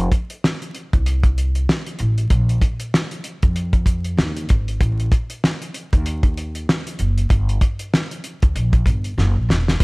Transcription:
0.12 kick, closed hi-hat
0.30 closed hi-hat
0.44 snare
0.62 closed hi-hat
0.75 closed hi-hat
0.93 C2, kick, closed hi-hat
1.06 closed hi-hat
1.23 kick, closed hi-hat
1.38 closed hi-hat
1.55 closed hi-hat
1.69 snare
1.87 closed hi-hat
1.99 A1, closed hi-hat
2.18 closed hi-hat
2.30 A#1, kick, closed hi-hat
2.49 closed hi-hat
2.61 kick, closed hi-hat
2.80 closed hi-hat
2.94 snare
3.11 closed hi-hat
3.24 closed hi-hat
3.43 F2, kick, closed hi-hat
3.56 closed hi-hat
3.73 kick, closed hi-hat
3.86 kick, closed hi-hat
4.05 closed hi-hat
4.17 D#2, snare
4.37 closed hi-hat
4.49 G#1, kick, closed hi-hat
4.68 closed hi-hat
4.81 A1, kick, closed hi-hat
5.00 closed hi-hat
5.12 kick, closed hi-hat
5.30 closed hi-hat
5.44 snare
5.62 closed hi-hat
5.74 closed hi-hat
5.93 D#2, kick, closed hi-hat
6.06 closed hi-hat
6.23 kick, closed hi-hat
6.37 closed hi-hat
6.55 closed hi-hat
6.69 snare
6.87 closed hi-hat
6.99 F#1, closed hi-hat
7.18 closed hi-hat
7.30 G1, kick, closed hi-hat
7.49 closed hi-hat
7.61 kick, closed hi-hat
7.79 closed hi-hat
7.94 snare
8.11 closed hi-hat
8.24 closed hi-hat
8.42 D2, kick, closed hi-hat
8.55 A#1, closed hi-hat
8.73 kick, closed hi-hat
8.85 G1, kick, closed hi-hat
9.04 closed hi-hat
9.18 F#1, snare
9.36 A#1
9.49 E1, snare
9.68 snare
9.80 F1, kick, closed hi-hat

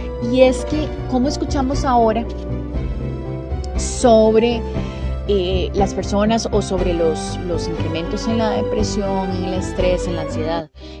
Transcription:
Already playing: B1 B2 D3 B3 E4 F#4 B4 B5
0.21 B1 B2 D4 B4
0.47 B1 B2 C#4 B4 D5
0.72 B1 B2 B3 D4 F#4 D5 F#5, taiko
0.97 B1 B2 C#4 B4 D5
1.22 B1 B2 D4 F#4 B4 F#5
1.47 B1 B2 D4 D5, taiko low-mid
1.61 E4 E5
1.72 B1 B2 B3 D4 D5, taiko
1.98 B1 B2 G3 B4 D5
2.23 B1 B2 F#3 D4 B4 D5
2.48 B1 B2 B3 B4 D5
2.73 C2 C3 G3 A3 E4 G4 C5 E5, taiko
2.99 C2 C3 C4 C5
3.25 C2 C3 G3 C4 G4
3.48 C2 C3 E3 F#4 C5 F#5, taiko low-mid
3.74 C2 C3 G4 C5 G5, taiko
3.98 C2 C3 C4 A4 A5
4.02 C5
4.25 C2 C3 E3 C4
4.29 G4
4.50 C2 C3 C4 C5
4.74 C2 C3 A3 E4 C5 E5, taiko
5.01 C2 C3 G3 C4 C5
5.25 C2 C3 C4 E4 G4 E5
5.51 C2 C3 E3 C5, taiko low-mid
5.65 D4 D5
5.76 C2 C3 A3 C4 C5, taiko
6.02 C2 C3 G3 C4 C5, taiko mid
6.27 C2 C3 E3 C4 G4, taiko high
6.53 C2 C3 C4 C5, taiko low
6.78 G1 G2 D3 G3 B3 G4 B4 G5, taiko
7.02 G1 G2 G3 G4 B4
7.28 G1 G2 B3 G4
7.52 G1 G2 B3 C#4 A4 B4 A5, taiko low-mid
7.76 G1 G2 G3 B4 B5, taiko
8.01 G1 G2 G4 B4 B5
8.28 G1 G2 G4
8.53 G1 G2 G4 B4
8.78 G1 G2 G3 B3 G4 B4 G5, taiko
9.03 G1 G2 G4 B4
9.30 G1 G2 E4 G4
9.54 G1 G2 B3 A4 B4 A5, taiko low-mid
9.78 G1 G2 G3 D4 B4 B5, taiko
10.04 G1 G2 G4 B4 C#5 C#6
10.29 G1 G2 B3 D4 G4 D5
10.55 G1 G2 G3 G4 B4

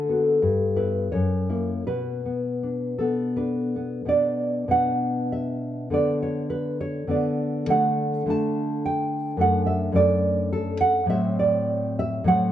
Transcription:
Already playing: D3 A4
0.09 B3 F#4
0.42 G2
0.76 B3 E4 B4
1.12 F#2 C#5
1.49 A#3 E4
1.87 B2 B4
2.25 B3
2.63 D4
2.98 B3 A4
3.37 D4 B4
3.76 B3
4.05 B2 B3 D4 D5
4.68 B2 B3 D4 F#5
5.32 E5
5.90 D3 B3 D4 D5
6.22 C#5
6.50 B4
6.81 C#5
7.07 D3 B3 D4 D5
7.66 D3 A3 D4 F#5
8.26 D3 A3 D4
8.30 A5
8.86 G5
9.37 F#2 A3 D4
9.41 F#5
9.66 E5
9.92 F#2 A3 D4 D5
10.53 A4
10.81 F#5
11.06 A2 F#3
11.10 C4 E5
11.39 D5
11.99 E5
12.24 A2 F#3 C4 F#5

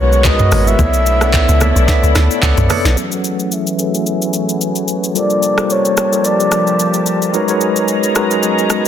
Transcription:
Already playing: B1 B2 G#3 B3 F#4 A#4 B4 C#5 D#5
0.12 shaker
0.24 G#3 F#4 A#4 B4 D#5, kick, clap, high bongo, shaker
0.39 mid tom, shaker
0.51 G#1 G#3 F#4 A#4 B4 C#5, cross-stick, open hi-hat, low conga, shaker
0.67 E5, low bongo, shaker
0.78 B1 A3 B3 D4 E4 A4 C#5 D5 E5, kick, low conga, shaker
0.93 shaker
1.06 shaker
1.20 B3 A4 C#5 D5 F#5, cross-stick, shaker
1.33 kick, clap, high bongo, shaker
1.49 C#2, shaker
1.60 B3 A4 C#5 D5 E5, cross-stick, low bongo, low conga, shaker
1.76 B1, high bongo, shaker
1.87 B3 A4 C#5 D5 E5, kick, snare, shaker
2.03 C#2, shaker
2.15 D2, cross-stick, snare, high bongo, low bongo, shaker
2.31 shaker
2.42 C#2 B3 A4 C#5 D5 F#5, kick, clap, high bongo, shaker
2.57 B1, mid tom, shaker
2.69 B3 A4 C#5 D5 F#5, cross-stick, open hi-hat, low conga, shaker
2.85 B1, snare, low bongo, shaker
2.96 E3 F#3 A3 B3 C#4 F#4 G#4 F#5 G#5, shaker
3.11 F#3 C#4 G#4 A4 B4 C#5, shaker
3.24 shaker
3.39 shaker
3.52 E5, shaker
3.67 shaker
3.78 F#3 C#4 G#4 A4 B4 C#5, shaker
3.94 shaker
4.06 shaker
4.22 shaker
4.33 shaker
4.49 shaker
4.61 shaker
4.76 shaker
4.88 shaker
5.04 shaker
5.14 C3 F3 G3 A#3 F4 G4 A4 A#4 C5 D5 A5, shaker
5.30 shaker
5.43 shaker
5.57 G3 F4 A4 A#4 C5, cross-stick, shaker
5.70 C#5, shaker
5.85 shaker
5.97 cross-stick, shaker
6.11 G3 F4 A4 A#4 C5, shaker
6.21 D5, shaker
6.26 D5
6.40 shaker
6.52 cross-stick, shaker
6.67 shaker
6.79 shaker
6.94 shaker
7.06 shaker
7.22 shaker
7.33 F#3 G#3 B3 C#4 D#4 F#4 G#4 A#4 B4 C#5 A#5, shaker
7.48 G#3 D#4 F#4 A#4 B4 C#5, shaker
7.61 shaker
7.76 shaker
7.88 shaker
8.03 shaker
8.15 G#3 D#4 F#4 A#4 B4 D#5, cross-stick, shaker
8.31 shaker
8.43 shaker
8.58 shaker
8.70 cross-stick, shaker

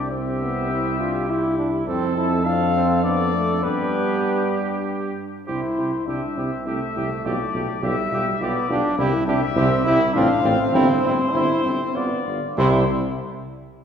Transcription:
Already playing: C2 D4
0.10 C4 G4 E5
0.42 B3
0.71 C4 E4
1.00 D4 F4
1.29 E4 G4
1.58 D4
1.87 F2 C4 A4
2.15 E4 A4
2.45 C4 D4 A4 F5
2.75 C4
3.03 B3 D4 A4 D5
3.34 A3
3.63 G2 B3 D4 G4 B4
5.47 C2 E4 G4 C5
5.78 C2 E4 G4
6.07 C2 D4 E4 G4 E5
6.37 C2 C4 E4 G4
6.66 C2 A3 E4 G4 E5
6.96 C2 E4 G4
7.25 B1 F4 G4 D5
7.54 B1 F4 G4
7.83 B1 G3 F4 G4 E5
8.11 B1 F4 G4
8.41 B1 B3 F4 G4 D5
8.70 B1 D4 F4 G4
8.98 C2 E4 G4
9.27 C2 D4 E4 G4 E5
9.55 C2 C4 E4 G4
9.85 C2 E4 G4
10.14 A1 C4 D4 F4 F5
10.44 A1 C4 F4
10.74 G1 C4 E4 C5
11.04 G1 C4 E4
11.33 G1 C4 E4
11.64 G1 C4 E4
11.94 G1 B3 F4 D5
12.26 G1 B3 F4
12.57 C2 C3 G3 E4 C5

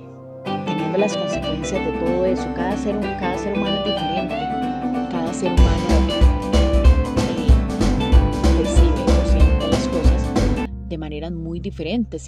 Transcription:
0.45 G2 D3 G3 B3 D4 G4 B4 D5 G5
0.65 G2 D3 G3 B3 D4 G4 A4 B4 D5 F#5
0.77 G2 D3 E3 G3 B3 D4 G4 B4 D5 G5
0.97 G2 E3 G3 B3 D4 G4 B4 D5 G5
1.09 G2 E3 G3 B3 D4 G4 B4 D5 G5
1.29 G2 E3 B3 D4 G4 B4 D5 E5 G5
1.33 G3
1.41 G2 D3 G3 B3 D4 G4 B4 D5 G5
1.61 G2 D3 G3 B3 D4 G4 B4 D5 E5
1.73 D3 F#3 A3 C4 D4 A4 D5 F#5
1.93 D3 A3 C4 D4 A4 D5 F#5
2.05 D3 F#3 B3 C4 D4 A4 D5 F#5
2.25 D3 B3 C4 D4 A4 D5 F#5
2.37 D3 F#3 B3 C4 D4 A4 D5 F#5
2.58 D3 B3 D4 A4 D5 F#5
2.62 C4
2.69 D3 F#3 A3 C4 D4 A4 D5 F#5
2.90 D3 A3 C4 D4 A4 D5 F#5
3.02 G2 D3 G3 B3 D4 G4 B4 D5 G5
3.22 G2 D3 G3 B3 D4 G4 A4 B4 D5 G5
3.33 G2 D3 E3 G3 B3 D4 G4 B4 D5 E5
3.54 G2 E3 G3 B3 D4 G4 B4 D5 G5
3.65 G2 E3 G3 B3 D4 G4 B4 D5 G5
3.84 G2 E3 G3 B3 D4 G4 B4 D5 G5
3.97 G2 D3 G3 B3 D4 G4 B4 D5 G5 A5
4.16 G2 D3 B3 D4 G4 B4 D5 E5 F#5
4.21 G3
4.28 D3 F#3 A3 C4 D4 A4 D5 F#5
4.49 D3 A3 C4 D4 A4 D5 E5
4.61 D3 F#3 B3 C4 D4 A4 D5 F#5
4.81 D3 B3 D4 A4 D5 F#5
4.85 C4
4.93 D3 F#3 B3 C4 D4 A4 D5 F#5
5.13 D3 B3 D4 A4 D5 F#5
5.18 C4
5.24 D3 F#3 A3 C4 D4 A4 D5 F#5
5.45 D3 A3 C4 D4 A4 D5 F#5
5.56 G1 G2 D3 G3 B3 D4 G4 B4 D5 G5, kick, crash
5.77 G3 B3 D4 G4 B4 D5 G5, muted upright bass stroke, snare, closed hi-hat
5.89 C2 G2 E3 G3 B3 D4 G4 B4 D5 G5, snare, closed hi-hat
6.09 G2 E3 G3 B3 D4 G4 B4 D5 G5, snare, closed hi-hat
6.21 E2 G2 D3 G3 B3 D4 G4 B4 D5 G5, kick, closed hi-hat
6.40 G3 B3 D4 G4 B4 D5 G5, muted upright bass stroke, closed hi-hat
6.52 C2 G2 E3 G3 B3 D4 G4 B4 D5 G5, snare, closed hi-hat
6.72 G2 E3 G3 B3 D4 G4 B4 D5 E5, muted upright bass stroke, kick, closed hi-hat
6.84 D2 D3 F#3 A3 C4 D4 A4 C5 D5 F#5, kick, snare, closed hi-hat
7.03 C4 D4 A4 B4 D5 F#5, closed hi-hat
7.16 C3 D3 F#3 B3 C4 D4 A4 D5 F#5, snare, closed hi-hat
7.35 D3 B3 C4 D4 A4 D5 F#5, muted upright bass stroke, closed hi-hat
7.47 B2 D3 F#3 A3 C4 D4 A4 D5 E5, kick, closed hi-hat
7.68 C4 D4 A4 D5 F#5, muted upright bass stroke, snare, closed hi-hat
7.79 F#1 D3 F#3 B3 C4 D4 A4 D5 F#5, snare, closed hi-hat
7.99 D3 B3 C4 D4 A4 D5 F#5, muted upright bass stroke, closed hi-hat
8.11 G1 G2 D3 G3 B3 D4 G4 B4 D5 G5, kick, closed hi-hat
8.31 G3 B3 D4 G4 B4 D5 G5, muted upright bass stroke, snare, closed hi-hat
8.43 C2 G2 E3 G3 B3 D4 G4 B4 D5 G5, snare, closed hi-hat
8.64 G2 E3 G3 B3 D4 G4 B4 D5 A5, muted upright bass stroke, closed hi-hat
8.75 E2 G2 D3 G3 B3 D4 G4 B4 D5 E5, kick, closed hi-hat
8.95 G3 B3 D4 G4 B4 D5 G5, muted upright bass stroke, closed hi-hat
9.07 C2 G2 E3 G3 B3 D4 G4 B4 D5 G5, snare, closed hi-hat
9.28 G2 E3 G3 B3 D4 G4 B4 D5 G5, kick, closed hi-hat
9.39 D2 D3 F#3 A3 C4 D4 A4 C5 D5 F#5, kick, closed hi-hat
9.59 C4 D4 A4 D5 F#5, muted upright bass stroke, closed hi-hat
9.72 C3 D3 F#3 B3 C4 D4 A4 C5 D5 E5, snare, closed hi-hat
9.92 D3 B3 C4 D4 A4 D5 F#5, muted upright bass stroke, snare, closed hi-hat
10.04 B2 D3 F#3 A3 C4 D4 A4 D5 F#5, kick, closed hi-hat
10.24 C4 D4 A4 D5 F#5, muted upright bass stroke, closed hi-hat
10.35 F#1 D3 F#3 B3 C4 D4 A4 D5 F#5, snare, closed hi-hat
10.55 D3 B3 C4 D4 A4 D5 F#5, muted upright bass stroke, closed hi-hat

